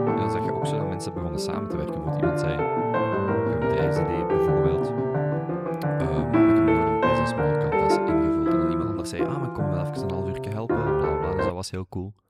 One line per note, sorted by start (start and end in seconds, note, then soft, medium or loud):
0.07 0.34 A2 soft
0.07 1.88 A4 soft
0.44 0.61 C3 soft
0.62 0.79 D3 soft
0.80 1.06 E3 soft
1.16 1.33 F3 soft
1.35 1.51 G3 soft
1.53 1.70 A3 soft
1.70 1.87 F3 soft
1.89 2.05 E3 soft
2.07 2.22 D3 soft
2.23 2.49 D3 soft
2.23 2.58 F4 medium
2.59 2.76 C3 soft
2.59 2.90 A4 medium
2.77 2.93 A#2 soft
2.94 3.11 A2 soft
2.94 3.28 C5 medium
3.12 3.28 G2 soft
3.28 3.45 A2 soft
3.28 3.60 A#4 medium
3.46 3.62 A#2 soft
3.62 3.79 C3 soft
3.62 3.96 A#4 medium
3.79 3.95 D3 soft
3.96 4.12 E3 soft
3.96 4.30 A4 medium
4.14 4.30 F3 soft
4.30 4.47 E3 soft
4.30 5.95 G4 medium
4.48 4.64 D3 soft
4.64 4.80 C3 soft
4.81 4.97 A#2 soft
4.98 5.14 C3 medium
5.14 5.31 D3 medium
5.32 5.48 E3 soft
5.49 5.65 F3 soft
5.66 5.82 E3 medium
5.83 5.99 D3 medium
6.00 6.16 C3 medium
6.17 6.33 A#2 medium
6.33 6.84 A2 medium
6.33 6.68 E4 medium
6.68 6.99 A4 medium
7.03 7.28 A#2 medium
7.03 7.24 C5 medium
7.38 7.64 D3 soft
7.38 7.73 A#4 medium
7.72 8.26 G3 soft
7.72 7.91 A4 medium
7.90 8.09 F4 medium
8.08 8.42 E4 medium
8.46 9.00 F3 soft
8.46 8.91 E4 medium
9.19 9.48 E3 soft
9.19 10.32 F4 soft
9.59 9.86 D3 soft
9.96 10.49 C3 soft
10.69 11.38 D2 soft
10.69 10.87 F4 medium
10.87 11.04 G4 medium
11.04 11.22 A4 medium
11.22 11.40 A#4 soft
11.39 11.50 A2 soft
11.39 11.50 C5 medium